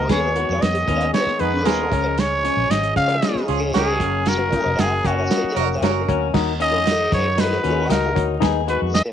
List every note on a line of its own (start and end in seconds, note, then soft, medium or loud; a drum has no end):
0.00 1.89 D#3 medium
0.00 0.10 A#4 medium
0.09 0.43 D#2 medium
0.09 1.90 G#3 medium
0.09 0.28 B3 medium
0.09 1.90 B3 medium
0.09 0.28 D#4 medium
0.09 0.31 G#4 medium
0.09 3.96 G#4 medium
0.09 0.29 G#4 medium
0.09 0.29 B4 loud
0.09 0.63 C#5 medium
0.09 kick medium
0.09 snare loud
0.09 closed hi-hat medium
0.35 0.54 B3 medium
0.35 0.54 D#4 medium
0.35 0.57 F#4 medium
0.35 0.55 G#4 medium
0.35 0.55 B4 medium
0.35 closed hi-hat medium
0.49 0.60 F2 medium
0.61 0.85 F2 medium
0.61 0.80 B3 medium
0.61 0.80 D#4 medium
0.61 0.81 G#4 medium
0.61 0.80 C#5 medium
0.61 1.13 D#5 loud
0.61 snare loud
0.61 closed hi-hat medium
0.75 closed hi-hat medium
0.87 1.10 D#2 medium
0.87 1.06 B3 medium
0.87 1.09 C#4 medium
0.87 1.06 D#4 medium
0.87 1.06 G#4 medium
0.87 1.07 B4 medium
0.87 kick medium
0.87 closed hi-hat medium
1.00 closed hi-hat soft
1.13 1.32 B3 medium
1.13 1.32 D#4 medium
1.13 1.63 D#4 medium
1.13 1.32 G#4 medium
1.13 1.32 B4 medium
1.13 1.41 C#5 loud
1.13 snare loud
1.13 closed hi-hat medium
1.26 muted fingered electric bass stroke soft
1.26 snare soft
1.39 1.65 F2 medium
1.39 1.58 B3 medium
1.39 1.52 B3 medium
1.39 1.58 D#4 medium
1.39 1.52 D#4 medium
1.39 1.58 G#4 medium
1.39 1.51 G#4 medium
1.39 1.58 B4 medium
1.39 1.67 B4 loud
1.39 closed hi-hat medium
1.64 1.88 D#2 medium
1.64 1.84 B3 medium
1.64 2.03 C#4 medium
1.64 1.84 D#4 medium
1.64 1.87 D#4 medium
1.64 2.02 F4 medium
1.64 2.02 G#4 loud
1.64 1.84 G#4 medium
1.64 2.21 A#4 medium
1.64 1.84 B4 loud
1.64 snare loud
1.64 closed hi-hat medium
1.91 2.48 C#2 loud
1.91 3.98 F3 medium
1.91 3.98 G#3 medium
1.91 2.33 C#4 medium
1.91 3.98 C#4 medium
1.91 2.14 C#4 medium
1.91 2.33 F4 medium
1.91 2.33 G#4 medium
1.91 2.33 C#5 medium
1.91 kick loud
1.91 closed hi-hat medium
2.17 2.72 C#5 medium
2.17 snare loud
2.17 closed hi-hat medium
2.44 2.63 C#4 medium
2.44 2.66 C#4 medium
2.44 2.63 F4 medium
2.44 2.63 G#4 medium
2.44 2.63 C#5 medium
2.44 closed hi-hat medium
2.57 2.68 A#1 medium
2.70 2.92 G#1 medium
2.70 2.89 C#4 medium
2.70 3.20 D#4 medium
2.70 2.89 F4 medium
2.70 2.89 G#4 medium
2.70 2.89 C#5 medium
2.70 2.96 D#5 loud
2.70 snare loud
2.70 closed hi-hat loud
2.83 closed hi-hat medium
2.96 3.19 C#3 medium
2.96 3.15 C#4 medium
2.96 3.15 F4 medium
2.96 3.15 G#4 medium
2.96 3.15 C#5 medium
2.96 3.45 F5 loud
2.96 kick medium
2.96 closed hi-hat medium
3.09 closed hi-hat medium
3.22 3.41 C#4 medium
3.22 3.44 D#4 medium
3.22 3.41 F4 medium
3.22 3.41 G#4 medium
3.22 3.41 C#5 medium
3.22 snare loud
3.22 closed hi-hat loud
3.35 muted fingered electric bass stroke soft
3.35 snare soft
3.47 3.71 C#2 medium
3.47 3.59 C#4 medium
3.47 3.70 C#4 medium
3.47 3.67 C#4 medium
3.47 3.59 F4 medium
3.47 3.67 F4 medium
3.47 3.59 G#4 loud
3.47 3.67 G#4 medium
3.47 3.67 C#5 medium
3.47 closed hi-hat medium
3.74 3.97 C#2 medium
3.74 4.11 C#4 loud
3.74 3.93 C#4 medium
3.74 3.96 D#4 medium
3.74 3.93 F4 medium
3.74 4.11 F#4 medium
3.74 3.93 G#4 medium
3.74 4.30 G#4 loud
3.74 4.11 A#4 loud
3.74 3.93 C#5 medium
3.74 snare loud
3.74 closed hi-hat medium
4.00 4.56 F#1 loud
4.00 6.33 F#3 medium
4.00 6.32 A#3 medium
4.00 4.42 C#4 medium
4.00 4.22 C#4 medium
4.00 6.33 C#4 medium
4.00 4.42 F#4 medium
4.00 4.42 A#4 medium
4.00 6.33 A#4 medium
4.00 4.42 C#5 medium
4.00 kick loud
4.00 closed hi-hat medium
4.26 4.48 F#4 medium
4.26 4.82 A#4 loud
4.26 snare loud
4.26 closed hi-hat medium
4.53 4.71 C#4 medium
4.53 4.74 D#4 medium
4.53 4.71 F#4 medium
4.53 4.71 A#4 medium
4.53 4.71 C#5 medium
4.53 kick medium
4.53 closed hi-hat medium
4.66 4.77 F1 medium
4.79 5.01 F#1 medium
4.79 4.97 C#4 medium
4.79 4.97 F#4 medium
4.79 5.08 G#4 loud
4.79 4.97 A#4 medium
4.79 4.98 C#5 medium
4.79 snare loud
4.79 closed hi-hat loud
5.04 5.27 F#1 medium
5.04 5.23 C#4 medium
5.04 5.26 C#4 medium
5.04 5.23 F#4 medium
5.04 5.83 F#4 medium
5.04 5.23 A#4 medium
5.04 5.23 C#5 medium
5.04 kick loud
5.04 closed hi-hat medium
5.30 5.49 C#4 medium
5.30 5.80 D#4 medium
5.30 5.49 F#4 medium
5.30 5.49 A#4 medium
5.30 5.49 C#5 medium
5.30 snare loud
5.30 closed hi-hat loud
5.44 muted fingered electric bass stroke soft
5.55 5.79 F1 medium
5.55 5.67 C#4 medium
5.55 5.75 C#4 medium
5.55 5.67 F#4 medium
5.55 5.75 F#4 medium
5.55 5.67 A#4 loud
5.55 5.75 A#4 medium
5.55 5.75 C#5 medium
5.55 closed hi-hat medium
5.82 6.04 F#1 medium
5.82 6.01 C#4 loud
5.82 6.20 C#4 medium
5.82 6.04 D#4 medium
5.82 6.01 F#4 loud
5.82 6.20 F#4 loud
5.82 6.20 A#4 medium
5.82 6.01 A#4 loud
5.82 6.01 C#5 loud
5.82 snare loud
5.82 closed hi-hat medium
6.09 6.31 D2 loud
6.09 6.30 C#4 medium
6.09 6.27 C#4 loud
6.09 6.27 F#4 loud
6.09 6.27 A#4 loud
6.09 6.27 C#5 loud
6.09 kick medium
6.09 closed hi-hat medium
6.34 6.74 D#2 medium
6.34 9.04 D#3 medium
6.34 6.53 D#4 loud
6.34 6.53 F#4 loud
6.34 8.41 F#4 medium
6.34 6.53 A#4 loud
6.34 6.53 D#5 loud
6.34 kick loud
6.34 snare loud
6.34 crash medium
6.60 6.81 C#4 medium
6.60 6.79 D#4 medium
6.60 6.79 F#4 medium
6.60 6.79 A#4 medium
6.60 6.79 D#5 medium
6.60 7.09 D#5 loud
6.60 closed hi-hat medium
6.74 7.07 F2 medium
6.85 7.35 D#4 medium
6.85 7.05 D#4 medium
6.85 7.05 F#4 medium
6.85 7.05 A#4 medium
6.85 7.05 D#5 medium
6.85 snare loud
6.85 closed hi-hat loud
7.12 7.57 F#2 medium
7.12 7.31 D#4 medium
7.12 7.31 F#4 medium
7.12 7.31 A#4 medium
7.12 7.42 C#5 medium
7.12 7.31 D#5 medium
7.12 kick loud
7.12 closed hi-hat medium
7.38 7.59 D#4 medium
7.38 7.57 D#4 medium
7.38 7.57 F#4 medium
7.38 7.57 A#4 medium
7.38 7.90 B4 medium
7.38 7.57 D#5 medium
7.38 snare loud
7.38 closed hi-hat loud
7.52 snare soft
7.63 7.87 D#2 medium
7.63 7.85 C#4 medium
7.63 7.83 D#4 medium
7.63 7.83 F#4 medium
7.63 7.83 A#4 medium
7.63 7.83 D#5 medium
7.63 closed hi-hat medium
7.89 8.12 C#2 medium
7.89 8.09 D#4 medium
7.89 8.11 D#4 medium
7.89 8.09 F#4 medium
7.89 8.09 A#4 medium
7.89 8.27 A#4 medium
7.89 8.09 D#5 loud
7.89 snare loud
7.89 closed hi-hat loud
8.15 8.39 D2 medium
8.15 8.34 D#4 medium
8.15 8.37 D#4 medium
8.15 8.34 F#4 medium
8.15 8.35 A#4 medium
8.15 8.35 C#5 loud
8.15 kick medium
8.15 closed hi-hat medium
8.41 8.76 D#2 medium
8.41 9.04 G#3 medium
8.41 9.04 B3 medium
8.41 8.60 D#4 loud
8.41 8.60 G#4 loud
8.41 8.63 G#4 medium
8.41 9.04 G#4 medium
8.41 8.60 B4 loud
8.41 8.60 D#5 loud
8.41 kick loud
8.41 snare loud
8.41 closed hi-hat medium
8.67 8.87 D#4 medium
8.67 8.89 F#4 medium
8.67 8.86 G#4 medium
8.67 8.86 B4 medium
8.67 8.80 B4 medium
8.67 8.87 D#5 medium
8.67 closed hi-hat medium
8.82 9.04 F2 medium
8.93 9.04 D#4 medium
8.93 9.04 G#4 medium
8.93 9.04 B4 medium
8.93 9.04 D#5 medium
8.93 9.04 D#5 loud
8.93 snare loud
8.93 closed hi-hat loud